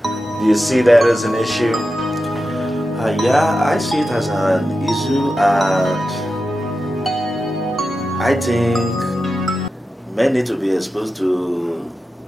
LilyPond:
<<
  \new Staff \with { instrumentName = "Synth bell" } { \time 4/4 \key gis \minor \tempo 4 = 124 b''2 cis'''4. dis'''8~ | dis'''4 r4. b''4. | gis''2 ais''4. b''8~ | b''4 r4. fis''4. |
cis'''2 dis'''4. e'''8 | }
  \new Staff \with { instrumentName = "Analog polysynth" } { \time 4/4 \key gis \minor <gis, b dis' gis' dis''>2. <gis, b dis' gis' dis''>8 <gis, b dis' gis' dis''>8 | <gis, b dis' gis' dis''>2~ <gis, b dis' gis' dis''>8 <gis, b dis' gis' dis''>4. | <gis, b dis' gis' dis''>2. <gis, b dis' gis' dis''>8 <gis, b dis' gis' dis''>8 | <gis, b dis' gis' dis''>2~ <gis, b dis' gis' dis''>8 <gis, b dis' gis' dis''>4. |
<fis b cis' fis' cis''>2. <fis b cis' fis' cis''>8 <fis b cis' fis' cis''>8 | }
  \new Staff \with { instrumentName = "Analog synth pad" } { \clef bass \time 4/4 \key gis \minor << { gis'1~ | gis'1 | fis'1~ | fis'1~ |
fis'1 | } \\ { <gis, dis b>1~ | <gis, dis b>1~ | <gis, dis b>1~ | <gis, dis b>1 |
<fis, cis b>1 | } >> }
>>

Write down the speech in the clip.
Do you see that as an issue? Uh, yeah, I see it as an issue, and I think men need to be exposed to